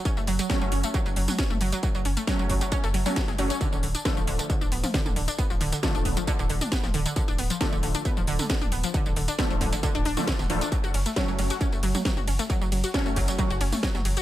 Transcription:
<<
  \new Staff \with { instrumentName = "Synth stab" } { \time 4/4 \key fis \minor \tempo 4 = 135 <fis a cis'>4 <fis a cis'>2.~ | <fis a cis'>4 <fis a cis'>4.~ <fis a cis'>16 <fis a cis'>16 r8 <fis a cis'>16 r16 | r4 <d f a>2.~ | <d f a>4 <d f a>2.~ |
<d f a>4 <d f a>2.~ | <d f a>4 <d f a>4.~ <d f a>16 <d f a>16 r8 <d f a>16 r16 | r4 <fis a cis'>2.~ | <fis a cis'>4 <fis a cis'>2. | }
  \new Staff \with { instrumentName = "Synth arpeggio sound" } { \clef bass \time 4/4 \key fis \minor cis'16 a16 fis16 fis16 fis16 fis16 cis'16 a16 fis16 fis16 fis16 fis16 cis'16 a16 fis16 fis16 | fis16 fis16 cis'16 a16 fis16 fis16 fis16 fis16 cis'16 a16 fis16 fis16 fis16 gis16 fis16 cis'16 | d16 d16 d16 d'16 b16 f16 d16 d16 d16 d'16 b16 f16 d16 d16 d16 d'16 | b16 f16 d16 d16 d16 d'16 b16 f16 d16 d16 d16 d'16 b16 f16 d16 d16 |
d16 d'16 b16 f16 d16 d16 d16 d'16 b16 f16 d16 d16 d16 d'16 b16 f16 | d16 d16 d16 d'16 b16 f16 d16 d16 d16 d'16 d'16 d16 d16 d16 e16 d'16 | fis16 fis'16 cis'16 a16 fis16 fis16 fis16 fis'16 cis'16 a16 fis16 fis16 fis16 fis'16 cis'16 a16 | fis16 fis16 fis16 fis'16 cis'16 a16 fis16 fis16 fis16 fis'16 cis'16 a16 fis16 fis16 fis16 fis'16 | }
  \new Staff \with { instrumentName = "Sub bass" } { \clef bass \time 4/4 \key fis \minor r16 fis,,16 fis,,16 r8 fis,,16 fis,,16 r8 fis,,16 fis,,16 r8 fis,,16 fis,,16 r16 | r16 fis,,16 fis,,16 r8 fis,,16 fis,,16 r8 fis,,16 fis,,16 r8 fis,,16 fis,,16 r16 | r16 d,,16 d,,16 r8 d,,16 d,,16 r8 d,,16 d,,16 r8 d,,16 d,,16 r16 | r16 d,,16 d,,16 r8 d,,16 d,,16 r8 d,,16 d,,16 r8 d,,16 d,,16 r16 |
r16 d,,16 d,,16 r8 d,,16 d,,16 r8 d,,16 d,,16 r8 d,,16 d,,16 r16 | r16 d,,16 d,,16 r8 d,,16 d,,16 r8 d,,16 d,,16 r8 d,,16 d,,16 r16 | r16 fis,,16 fis,,16 r8 fis,,16 fis,,16 r8 fis,,16 fis,,16 r8 fis,,16 fis,,16 r16 | r16 fis,,16 fis,,16 r8 fis,,16 fis,,16 r8 fis,,16 fis,,16 r8 fis,,16 fis,,16 r16 | }
  \new DrumStaff \with { instrumentName = "Drums" } \drummode { \time 4/4 <hh bd tamb>16 tamb16 hho16 <hh tamb>16 <hh bd sn tamb>16 tamb16 hho16 <hh tamb>16 <hh bd tamb>16 tamb16 hho16 <hho tamb toml>16 <hh bd sn tamb>16 <tamb toml>16 hho16 <hh tamb>16 | <hh bd tamb>16 tamb16 hho16 <hh tamb>16 <hh bd sn tamb>16 tamb16 <hho bd>16 <hh tamb>16 <hh bd tamb>16 tamb16 hho16 <hho tamb toml>16 <hh bd sn tamb>16 <sn tamb toml>16 hho16 <hh tamb>16 | <hh bd tamb>16 tamb16 hho16 <hh tamb>16 <hh bd sn tamb>16 tamb16 hho16 <hh tamb>16 <hh bd tamb>16 tamb16 hho16 <hho tamb toml>16 <hh bd sn tamb>16 <tamb toml>16 hho16 <hh tamb>16 | <hh bd tamb>16 tamb16 hho16 <hh tamb>16 <hh bd sn tamb>16 tamb16 <hho bd>16 <hh tamb>16 <hh bd tamb>16 tamb16 hho16 <hho tamb toml>16 <hh bd sn tamb>16 <sn tamb toml>16 hho16 <hh tamb>16 |
<hh bd tamb>16 tamb16 hho16 <hh tamb>16 <hh bd sn tamb>16 tamb16 hho16 <hh tamb>16 <hh bd tamb>16 tamb16 hho16 <hho tamb toml>16 <hh bd sn tamb>16 <tamb toml>16 hho16 <hh tamb>16 | <hh bd tamb>16 tamb16 hho16 <hh tamb>16 <hh bd sn tamb>16 tamb16 <hho bd toml>16 <hh tamb>16 <hh bd tamb>16 tamb16 hho16 <hho tamb toml>16 <hh bd sn tamb>16 <sn tamb toml>16 hho16 <hh tamb>16 | <hh bd tamb>16 tamb16 <hho cymr>16 <hh tamb>16 <hh bd sn tamb>16 tamb16 <hho cymr>16 <hh tamb>16 <hh bd tamb>16 tamb16 <hho cymr>16 <hho tamb toml>16 <hh bd sn tamb>16 <tamb toml>16 <hho cymr>16 <hh tamb>16 | <hh bd tamb>16 tamb16 <hho cymr>16 <hh tamb>16 <hh bd sn tamb>16 tamb16 <hho bd cymr>16 <hh tamb>16 <hh bd tamb>16 tamb16 <hho cymr>16 <hho tamb toml>16 <hh bd sn tamb>16 <sn tamb toml>16 <hho cymr>16 <hh tamb>16 | }
>>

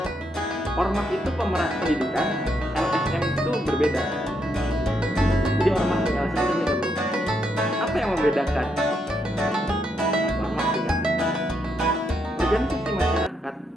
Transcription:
<<
  \new Staff \with { instrumentName = "Mandolin" } { \time 4/4 \key e \mixolydian \tempo 4 = 199 r1 | r1 | r1 | r1 |
r1 | r4 <b fis' d'' fis''>8 r4. <b fis' d'' fis''>8 r8 | r4 <a e' cis'' a''>8 r4. <a e' cis'' a''>8 r8 | r4 <a fis' d'' a''>8 r4. <a fis' d'' a''>8 r8 |
r4 <b e' b' gis''>8 r4. <b e' b' gis''>8 r8 | r4 <b e' b' gis''>8 r4. <b e' b' gis''>8 r8 | r4 <b fis' dis'' a''>8 r4. <b fis' dis'' a''>8 r8 | }
  \new Staff \with { instrumentName = "Five-string banjo" } { \time 4/4 \key e \mixolydian << { b'8 r8 gis'4 gis'4. r8 | r8 gis'8 cis''8 b'16. cis''32 b'8 e''8 cis''4 | b'8 r4 a'8 b'8 cis''8 dis''8 fis'8 | gis'8 b'8 cis''4 r2 |
r8 b'8 a'4 cis''8 a'4. | b'4 r4 d''8 cis''4 b'8 | a'8 b'4 cis''4 r4. | r2 d''8 b'4 a'8 |
gis'8 b'4 e''4 r8 cis''8 b'8 | gis''8 e''4 b'2~ b'8 | r2 r8 dis''4 cis''8 | } \\ { r8 e'4 b4 e'8 b8 e'8 | b4. r2 e'8 | r8 dis'8 a'4. r4. | r4. b8 d'8 e'8 b8 e'8 |
cis'4. e'4. cis'8 e'8 | r4 a'8 fis'4. d'4 | r4 a'4 e'8 a'8 a8 e'8 | fis'8 d'8 a'8 a4. a4 |
r4 e'4 e'8 e'4. | r4 e'4 b8 e'8 b8 e'8 | fis'8 dis'8 a'8 a8 fis'4 a4 | } >> }
  \new Staff \with { instrumentName = "Steel-string acoustic guitar" } { \time 4/4 \key e \mixolydian << { r4 <e gis b e'>4 r4 <e gis b e'>4 | r4 <e gis b e'>4 r4 <e gis b e'>4 | r4 <fis b dis' fis'>4 r2 | r4 <d gis b e'>4 r4 <d gis b e'>8 <b e'>8 |
r4 <e a cis' e'>8 <cis' e'>8 r4 <e a cis' e'>4 | r4 <fis b d' fis'>4 r4 <fis b d' fis'>8 <d' fis'>8 | r4 <e a cis' e'>4 r2 | r4 <d a d' fis'>8 <d' fis'>8 r4 <d a d' fis'>8 <d' fis'>8 |
r4 <e gis b e'>4 r4 <e gis b e'>8 <b e'>8 | r4 <e gis b e'>8 <b e'>8 r4 <e gis b e'>8 <b e'>8 | r4 <dis a b fis'>8 <b fis'>8 r4 <dis a b fis'>4 | } \\ { e,2 b,2 | e,2 b,2 | b,2 gis,4 fis,4 | e,2 b,2 |
a,2 e,2 | b,2 fis,2 | a,2 b,4 cis4 | d2 a,2 |
e,2 b,2 | e,2 b,2 | dis2 a2 | } >> }
  \new Staff \with { instrumentName = "Upright bass" } { \clef bass \time 4/4 \key e \mixolydian e,2 b,,2 | e,2 b,,2 | b,,2 fis,,2 | e,2 cis,4 b,,4 |
a,,4 fis,,4 gis,,4 a,,4 | b,,2 fis,2 | a,,2 e,,2 | d,2 a,,2 |
e,2 b,,2 | e,2 b,,2 | dis,4 b,,4 cis,4 dis,4 | }
>>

